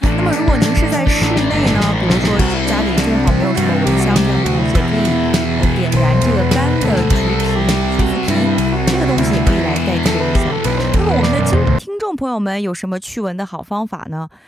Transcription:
<<
  \new Staff \with { instrumentName = "Transistor combo organ" } { \time 4/4 \key c \lydian \tempo 4 = 102 d'2. r4 | fis'16 e'16 d'16 e'16 d'8 c'16 e'16 fis'8 g'16 fis'16 g'8 fis'16 e'16~ | e'4~ e'16 r8. c''8. b'8. a'8~ | a'8. g'8. fis'8 e'8. fis'8. e'8~ |
e'8 r8 a'16 b'16 g'16 a'16 b'16 c''16 a'16 b'16 d''8 c''8 | }
  \new Staff \with { instrumentName = "Distorted electric guitar" } { \clef bass \time 4/4 \key c \lydian <a, e a>8 <a, e a>8 <a, e a>16 <e a>8 <e a>8 <e a>16 <a, e a>16 <e a>16 <a, e a>16 <e a>16 <a, e a>8 | <c g c'>1 | <e, b, e>1 | <c g c'>1 |
<e, b, e>1 | }
  \new Staff \with { instrumentName = "Picked electric bass" } { \clef bass \time 4/4 \key c \lydian a,,8 r4. a,,8 g,,8 a,,8 b,,8 | c,2 g,8 c,4 d,8 | e,2 b,,8 e,4 d,8 | c,2 g,8 c,4 d,8 |
e,2 b,,8 e,8. fis,16 e,16 d,16 | }
  \new DrumStaff \with { instrumentName = "Drums" } \drummode { \time 4/4 <hh bd>8 hh16 bd16 <hh sn>16 bd16 hh16 bd16 sn16 sn8 sn16 sn8 sn16 sn16 | <cymc bd>8 cymr8 <cymr sn>8 <bd cymr>8 cymr8 cymr8 <cymr sn>8 cymr8 | <bd cymr>8 cymr8 <cymr sn>8 <bd cymr>8 cymr8 cymr8 <cymr sn>8 cymr16 sn16 | <bd cymr>8 cymr8 <cymr sn>8 <bd cymr>8 cymr8 cymr8 <cymr sn>8 cymr16 sn16 |
<bd cymr>8 cymr8 <cymr sn>8 <bd cymr>8 cymr16 sn16 <bd cymr>8 sn8 toml16 tomfh16 | }
>>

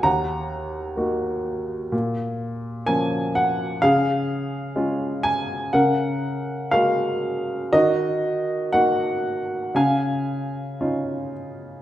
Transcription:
<<
  \new Staff \with { instrumentName = "Upright piano" } { \time 4/4 \key des \major \tempo 4 = 62 << { bes''2. aes''8 ges''8 | f''4. aes''8 ges''4 f''4 | ees''4 ges''4 aes''4. r8 | } \\ { ges''2. r4 | aes'2 bes'2 | ges'2 f''2 | } >> }
  \new Staff \with { instrumentName = "Upright piano" } { \time 4/4 \key des \major ees,4 <bes ees' ges'>4 bes,4 <f bes des'>4 | des4 <aes des' f'>4 des4 <aes bes ges'>4 | ees4 <bes ees' ges'>4 des4 <des' ees' f'>4 | }
>>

